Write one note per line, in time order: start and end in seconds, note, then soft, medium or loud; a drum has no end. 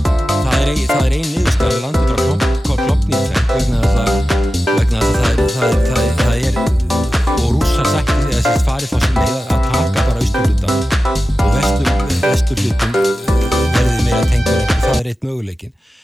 0.05 0.16 D2 medium
0.05 0.26 D3 medium
0.05 0.26 D4 medium
0.05 0.26 F4 medium
0.05 0.26 C5 medium
0.05 0.26 E5 medium
0.05 kick loud
0.05 closed hi-hat medium
0.05 tambourine medium
0.05 shaker medium
0.19 closed hi-hat soft
0.29 0.44 G2 medium
0.29 0.41 D3 medium
0.29 0.41 D4 medium
0.29 0.41 F4 medium
0.29 0.41 C5 medium
0.29 0.41 E5 medium
0.29 open hi-hat loud
0.29 tambourine loud
0.29 high woodblock medium
0.29 shaker medium
0.42 0.51 A1 medium
0.42 closed hi-hat soft
0.42 tambourine soft
0.52 0.71 D3 medium
0.52 0.71 D4 medium
0.52 0.71 F4 medium
0.52 0.71 C5 medium
0.52 0.71 E5 medium
0.52 kick loud
0.52 snare loud
0.52 clap loud
0.52 closed hi-hat medium
0.52 tambourine medium
0.52 shaker medium
0.65 closed hi-hat medium
0.65 tambourine soft
0.76 0.87 C2 loud
0.76 open hi-hat medium
0.76 tambourine medium
0.76 shaker medium
0.89 0.99 D3 medium
0.89 0.99 D4 medium
0.89 0.99 F4 medium
0.89 0.99 C5 medium
0.89 0.99 F5 loud
0.89 tambourine soft
1.00 kick loud
1.00 closed hi-hat medium
1.00 tambourine soft
1.00 shaker medium
1.13 closed hi-hat medium
1.13 closed hi-hat soft
1.23 snare medium
1.23 open hi-hat loud
1.23 tambourine loud
1.23 shaker medium
1.37 1.56 G2 medium
1.37 kick medium
1.37 closed hi-hat soft
1.47 kick loud
1.47 snare loud
1.47 clap loud
1.47 closed hi-hat medium
1.47 tambourine medium
1.47 shaker medium
1.60 1.69 D2 medium
1.60 1.77 C3 medium
1.60 1.77 C4 medium
1.60 1.77 G4 medium
1.60 1.77 B4 medium
1.60 1.77 E5 medium
1.60 closed hi-hat soft
1.60 tambourine soft
1.70 open hi-hat medium
1.70 tambourine medium
1.70 shaker medium
1.84 tambourine soft
1.94 2.05 C2 loud
1.94 2.12 C3 medium
1.94 2.12 C4 medium
1.94 2.12 G4 medium
1.94 2.12 B4 medium
1.94 2.12 E5 loud
1.94 kick loud
1.94 closed hi-hat medium
1.94 tambourine medium
1.94 shaker medium
2.07 snare soft
2.07 closed hi-hat soft
2.18 2.33 E2 medium
2.18 2.30 C3 medium
2.18 2.30 C4 medium
2.18 2.30 G4 medium
2.18 2.30 B4 medium
2.18 2.30 E5 medium
2.18 open hi-hat loud
2.18 tambourine medium
2.18 high woodblock medium
2.18 shaker medium
2.31 2.40 G2 medium
2.31 closed hi-hat soft
2.31 tambourine soft
2.41 2.54 C3 medium
2.41 2.54 C4 medium
2.41 2.54 G4 medium
2.41 2.54 B4 medium
2.41 2.54 E5 medium
2.41 kick loud
2.41 snare loud
2.41 clap loud
2.41 closed hi-hat medium
2.41 tambourine medium
2.41 shaker medium
2.55 closed hi-hat soft
2.55 tambourine soft
2.64 2.76 G2 loud
2.64 kick medium
2.64 open hi-hat medium
2.64 tambourine medium
2.64 shaker medium
2.78 2.88 C3 medium
2.78 2.88 C4 medium
2.78 2.88 G4 medium
2.78 2.88 B4 medium
2.78 2.88 G5 loud
2.78 tambourine soft
2.89 3.27 G2 medium
2.89 kick loud
2.89 closed hi-hat medium
2.89 tambourine medium
2.89 shaker medium
3.02 closed hi-hat soft
3.12 3.25 C3 medium
3.12 3.25 C4 medium
3.12 3.25 G4 medium
3.12 3.25 B4 medium
3.12 3.25 E5 medium
3.12 open hi-hat loud
3.12 tambourine loud
3.12 shaker medium
3.25 3.34 C2 medium
3.25 closed hi-hat soft
3.25 tambourine soft
3.36 kick loud
3.36 snare loud
3.36 clap loud
3.36 closed hi-hat medium
3.36 tambourine medium
3.36 shaker medium
3.49 3.58 C4 medium
3.49 3.58 G4 medium
3.49 3.58 B4 medium
3.49 3.58 E5 loud
3.49 closed hi-hat soft
3.49 tambourine soft
3.59 3.71 G1 loud
3.59 open hi-hat medium
3.59 tambourine medium
3.59 shaker medium
3.72 3.81 G1 loud
3.72 tambourine soft
3.83 3.94 G1 loud
3.83 4.04 G3 medium
3.83 4.04 D4 medium
3.83 4.04 G4 medium
3.83 4.04 B4 medium
3.83 4.04 F5 loud
3.83 kick loud
3.83 closed hi-hat medium
3.83 tambourine medium
3.83 shaker medium
3.96 closed hi-hat soft
4.06 4.22 B1 medium
4.06 4.19 G3 medium
4.06 4.19 D4 medium
4.06 4.19 G4 medium
4.06 4.19 B4 medium
4.06 4.19 F5 medium
4.06 open hi-hat loud
4.06 tambourine medium
4.06 high woodblock medium
4.06 shaker medium
4.20 4.29 D2 medium
4.20 closed hi-hat soft
4.20 tambourine soft
4.30 4.49 G3 medium
4.30 4.49 D4 medium
4.30 4.49 G4 medium
4.30 4.49 B4 medium
4.30 4.49 F5 medium
4.30 kick loud
4.30 snare loud
4.30 clap loud
4.30 closed hi-hat medium
4.30 tambourine medium
4.30 shaker medium
4.43 closed hi-hat soft
4.43 tambourine soft
4.54 4.65 F2 loud
4.54 open hi-hat medium
4.54 tambourine loud
4.54 shaker medium
4.67 4.77 G3 loud
4.67 4.77 D4 medium
4.67 4.77 G4 medium
4.67 4.77 B4 medium
4.67 4.77 G5 loud
4.67 tambourine soft
4.78 kick loud
4.78 closed hi-hat medium
4.78 tambourine medium
4.78 shaker medium
4.91 closed hi-hat soft
5.01 5.12 B1 loud
5.01 5.11 G3 loud
5.01 5.11 D4 medium
5.01 5.11 G4 medium
5.01 5.11 B4 medium
5.01 5.11 E5 loud
5.01 snare medium
5.01 open hi-hat loud
5.01 tambourine medium
5.01 shaker medium
5.14 5.31 G3 medium
5.14 5.31 D4 medium
5.14 5.31 G4 medium
5.14 5.31 B4 medium
5.14 5.31 G5 medium
5.14 kick medium
5.14 closed hi-hat soft
5.14 tambourine soft
5.25 kick loud
5.25 snare loud
5.25 clap loud
5.25 closed hi-hat medium
5.25 tambourine medium
5.25 shaker medium
5.38 5.47 D2 loud
5.38 5.48 G3 medium
5.38 5.48 D4 medium
5.38 5.48 G4 medium
5.38 5.48 B4 medium
5.38 5.48 A5 medium
5.38 closed hi-hat soft
5.38 tambourine soft
5.48 open hi-hat medium
5.48 tambourine medium
5.48 shaker medium
5.62 5.70 A3 medium
5.62 5.70 D4 medium
5.62 5.70 G4 medium
5.62 5.70 B4 medium
5.62 5.70 F5 loud
5.62 tambourine soft
5.72 5.83 A1 loud
5.72 5.90 A2 medium
5.72 5.90 C4 medium
5.72 5.90 G4 medium
5.72 5.90 B4 medium
5.72 5.90 D5 medium
5.72 kick loud
5.72 closed hi-hat medium
5.72 tambourine soft
5.72 shaker medium
5.85 snare soft
5.85 closed hi-hat soft
5.96 6.10 D2 medium
5.96 6.08 A2 medium
5.96 6.08 C4 medium
5.96 6.08 G4 medium
5.96 6.08 B4 medium
5.96 6.08 D5 medium
5.96 open hi-hat loud
5.96 tambourine medium
5.96 high woodblock medium
5.96 shaker medium
6.09 6.18 E2 loud
6.09 closed hi-hat soft
6.09 tambourine soft
6.19 6.32 A2 medium
6.19 6.32 C4 medium
6.19 6.32 G4 medium
6.19 6.32 B4 medium
6.19 6.32 D5 medium
6.19 kick loud
6.19 snare loud
6.19 clap loud
6.19 closed hi-hat medium
6.19 tambourine soft
6.19 shaker medium
6.33 closed hi-hat soft
6.33 tambourine soft
6.43 6.54 G2 loud
6.43 kick medium
6.43 open hi-hat medium
6.43 tambourine medium
6.43 shaker medium
6.56 6.66 A2 medium
6.56 6.66 C4 medium
6.56 6.66 G4 medium
6.56 6.66 B4 medium
6.56 6.66 E5 loud
6.56 tambourine soft
6.66 7.05 E2 medium
6.66 kick loud
6.66 closed hi-hat medium
6.66 tambourine soft
6.66 shaker medium
6.80 closed hi-hat soft
6.90 7.03 A2 medium
6.90 7.03 C4 medium
6.90 7.03 G4 medium
6.90 7.03 B4 medium
6.90 7.03 D5 medium
6.90 open hi-hat loud
6.90 tambourine medium
6.90 shaker medium
7.03 7.12 A1 medium
7.03 closed hi-hat soft
7.03 tambourine soft
7.14 kick loud
7.14 snare loud
7.14 clap loud
7.14 closed hi-hat medium
7.14 tambourine medium
7.14 shaker medium
7.27 7.36 D3 medium
7.27 7.36 C4 medium
7.27 7.36 G4 medium
7.27 7.36 B4 medium
7.27 7.36 D5 loud
7.27 closed hi-hat soft
7.27 tambourine soft
7.37 7.48 D2 loud
7.37 open hi-hat medium
7.37 tambourine medium
7.37 shaker medium
7.51 7.59 D2 loud
7.51 tambourine soft
7.61 7.72 D2 loud
7.61 7.82 D3 medium
7.61 7.82 D4 medium
7.61 7.82 F4 medium
7.61 7.82 C5 medium
7.61 7.82 E5 loud
7.61 kick loud
7.61 closed hi-hat medium
7.61 tambourine soft
7.61 shaker medium
7.74 closed hi-hat soft
7.85 8.00 G2 medium
7.85 7.97 D3 medium
7.85 7.97 D4 medium
7.85 7.97 F4 medium
7.85 7.97 C5 medium
7.85 7.97 E5 medium
7.85 open hi-hat loud
7.85 tambourine medium
7.85 high woodblock medium
7.85 shaker medium
7.98 8.07 A1 medium
7.98 closed hi-hat soft
7.98 tambourine soft
8.08 8.27 D3 medium
8.08 8.27 D4 medium
8.08 8.27 F4 medium
8.08 8.27 C5 medium
8.08 8.27 E5 medium
8.08 kick loud
8.08 snare loud
8.08 clap loud
8.08 closed hi-hat medium
8.08 tambourine medium
8.08 shaker medium
8.22 closed hi-hat soft
8.22 tambourine soft
8.32 8.43 C2 loud
8.32 open hi-hat medium
8.32 tambourine medium
8.32 shaker medium
8.45 8.55 D3 loud
8.45 8.55 D4 medium
8.45 8.55 F4 medium
8.45 8.55 C5 medium
8.45 8.55 F5 loud
8.45 tambourine soft
8.56 kick loud
8.56 closed hi-hat medium
8.56 tambourine soft
8.56 shaker medium
8.69 closed hi-hat soft
8.79 snare medium
8.79 open hi-hat loud
8.79 tambourine medium
8.79 shaker medium
8.92 9.11 G2 medium
8.92 kick medium
8.92 closed hi-hat soft
8.92 tambourine soft
9.03 kick loud
9.03 snare loud
9.03 clap loud
9.03 closed hi-hat medium
9.03 tambourine medium
9.03 shaker medium
9.16 9.25 D2 medium
9.16 9.33 C3 medium
9.16 9.33 C4 medium
9.16 9.33 G4 medium
9.16 9.33 B4 medium
9.16 9.33 E5 medium
9.16 closed hi-hat soft
9.16 tambourine soft
9.26 open hi-hat medium
9.26 tambourine medium
9.26 shaker medium
9.39 tambourine soft
9.50 9.61 C2 loud
9.50 9.68 C3 medium
9.50 9.68 C4 medium
9.50 9.68 G4 medium
9.50 9.68 B4 medium
9.50 9.68 E5 medium
9.50 kick loud
9.50 closed hi-hat medium
9.50 tambourine soft
9.50 shaker medium
9.63 snare soft
9.63 closed hi-hat medium
9.74 9.88 E2 medium
9.74 9.86 C3 medium
9.74 9.86 C4 medium
9.74 9.86 G4 medium
9.74 9.86 B4 medium
9.74 9.86 E5 medium
9.74 open hi-hat loud
9.74 tambourine medium
9.74 high woodblock medium
9.74 shaker medium
9.87 9.96 G2 medium
9.87 closed hi-hat soft
9.87 tambourine soft
9.97 10.10 C3 medium
9.97 10.10 C4 medium
9.97 10.10 G4 medium
9.97 10.10 B4 medium
9.97 10.10 E5 medium
9.97 kick loud
9.97 snare loud
9.97 clap loud
9.97 closed hi-hat medium
9.97 tambourine medium
9.97 shaker medium
10.10 closed hi-hat medium
10.10 tambourine soft
10.21 10.32 G2 loud
10.21 kick medium
10.21 open hi-hat medium
10.21 tambourine medium
10.21 shaker medium
10.34 10.44 C3 medium
10.34 10.44 C4 medium
10.34 10.44 G4 medium
10.34 10.44 B4 medium
10.34 10.44 G5 loud
10.34 tambourine soft
10.44 10.83 G2 medium
10.44 kick loud
10.44 closed hi-hat medium
10.44 tambourine soft
10.44 shaker medium
10.58 closed hi-hat medium
10.68 10.81 C3 medium
10.68 10.80 C4 medium
10.68 10.80 G4 medium
10.68 10.80 B4 medium
10.68 10.80 E5 medium
10.68 open hi-hat loud
10.68 tambourine medium
10.68 shaker medium
10.82 10.90 C2 medium
10.82 closed hi-hat soft
10.82 tambourine soft
10.92 kick loud
10.92 snare loud
10.92 clap loud
10.92 closed hi-hat medium
10.92 tambourine soft
10.92 shaker medium
11.05 11.14 C4 medium
11.05 11.14 G4 medium
11.05 11.14 B4 medium
11.05 11.14 E5 loud
11.05 closed hi-hat medium
11.05 tambourine soft
11.15 11.26 G1 loud
11.15 open hi-hat medium
11.15 tambourine medium
11.15 shaker medium
11.29 11.37 G1 loud
11.29 tambourine soft
11.39 11.50 G1 medium
11.39 11.60 G3 medium
11.39 11.60 D4 medium
11.39 11.60 G4 medium
11.39 11.60 B4 medium
11.39 11.60 F5 loud
11.39 kick loud
11.39 closed hi-hat medium
11.39 tambourine soft
11.39 shaker medium
11.52 closed hi-hat medium
11.52 tambourine soft
11.63 11.78 B1 medium
11.63 11.75 G3 medium
11.63 11.75 D4 medium
11.63 11.75 G4 medium
11.63 11.75 B4 medium
11.63 11.75 F5 medium
11.63 open hi-hat loud
11.63 tambourine medium
11.63 high woodblock medium
11.63 shaker medium
11.76 11.85 D2 medium
11.76 closed hi-hat soft
11.76 tambourine soft
11.86 12.05 G3 medium
11.86 12.05 D4 medium
11.86 12.05 G4 medium
11.86 12.05 B4 medium
11.86 12.05 F5 medium
11.86 kick loud
11.86 snare loud
11.86 clap loud
11.86 closed hi-hat medium
11.86 tambourine medium
11.86 shaker medium
12.00 closed hi-hat medium
12.00 tambourine soft
12.00 high woodblock medium
12.10 12.21 F2 loud
12.10 snare loud
12.10 open hi-hat medium
12.10 tambourine medium
12.10 shaker medium
12.23 12.33 G3 loud
12.23 12.33 D4 medium
12.23 12.33 G4 medium
12.23 12.33 B4 medium
12.23 12.33 G5 loud
12.23 closed hi-hat soft
12.23 tambourine soft
12.33 kick loud
12.33 closed hi-hat medium
12.33 tambourine soft
12.33 shaker medium
12.47 closed hi-hat medium
12.47 closed hi-hat soft
12.47 tambourine soft
12.57 12.68 G2 medium
12.57 snare loud
12.57 open hi-hat loud
12.57 tambourine loud
12.57 shaker medium
12.71 kick medium
12.81 clap loud
12.81 closed hi-hat medium
12.81 tambourine medium
12.81 shaker medium
12.94 13.11 G3 medium
12.94 13.11 D4 medium
12.94 13.11 G4 medium
12.94 13.11 B4 medium
12.94 13.11 F5 medium
12.94 closed hi-hat medium
12.94 tambourine soft
13.04 open hi-hat medium
13.04 tambourine medium
13.04 shaker medium
13.18 closed hi-hat soft
13.18 tambourine soft
13.28 13.39 A1 medium
13.28 13.46 A2 medium
13.28 13.46 C4 medium
13.28 13.46 G4 medium
13.28 13.46 B4 medium
13.28 13.46 D5 loud
13.28 14.99 G5 medium
13.28 14.99 G6 medium
13.28 kick loud
13.28 closed hi-hat medium
13.28 tambourine soft
13.28 shaker medium
13.41 snare soft
13.41 closed hi-hat medium
13.51 13.67 D2 medium
13.51 13.64 A2 medium
13.51 13.64 C4 medium
13.51 13.64 G4 medium
13.51 13.64 B4 medium
13.51 13.64 D5 medium
13.51 open hi-hat loud
13.51 tambourine loud
13.51 high woodblock medium
13.51 shaker medium
13.65 13.74 E2 medium
13.65 closed hi-hat soft
13.65 tambourine soft
13.75 13.87 A2 medium
13.75 13.87 C4 medium
13.75 13.87 G4 medium
13.75 13.87 B4 medium
13.75 13.87 D5 medium
13.75 kick loud
13.75 snare loud
13.75 clap loud
13.75 closed hi-hat medium
13.75 tambourine medium
13.75 shaker medium
13.89 closed hi-hat medium
13.89 tambourine soft
13.99 14.10 G2 loud
13.99 kick medium
13.99 open hi-hat medium
13.99 tambourine medium
13.99 shaker medium
14.12 14.22 A2 medium
14.12 14.22 C4 medium
14.12 14.22 G4 medium
14.12 14.22 B4 medium
14.12 14.22 E5 loud
14.12 tambourine soft
14.23 14.61 E2 medium
14.23 kick loud
14.23 closed hi-hat medium
14.23 tambourine medium
14.23 shaker medium
14.36 closed hi-hat medium
14.46 14.58 A2 medium
14.46 14.58 C4 medium
14.46 14.58 G4 medium
14.46 14.58 B4 medium
14.46 14.58 D5 medium
14.46 open hi-hat loud
14.46 tambourine medium
14.46 shaker medium
14.59 14.68 A1 medium
14.59 closed hi-hat soft
14.59 tambourine soft
14.70 kick loud
14.70 snare loud
14.70 clap loud
14.70 closed hi-hat medium
14.70 tambourine medium
14.70 shaker medium
14.83 14.92 D3 medium
14.83 14.92 C4 medium
14.83 14.92 G4 medium
14.83 14.92 B4 medium
14.83 14.92 D5 loud
14.83 closed hi-hat medium
14.83 tambourine soft
14.93 14.99 D2 loud
14.93 open hi-hat medium
14.93 tambourine medium
14.93 shaker medium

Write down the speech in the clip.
það er, er ein niðurstaðan, landi bara klopni, klopni í tvent vegna þess að vegna þess að það er, það er, það er, það er og rússar sætti, að farið þá leið að taka bara austurlutan og vestur, vestur hlutin eh, verði meira tengtur og það er eitt möguleikin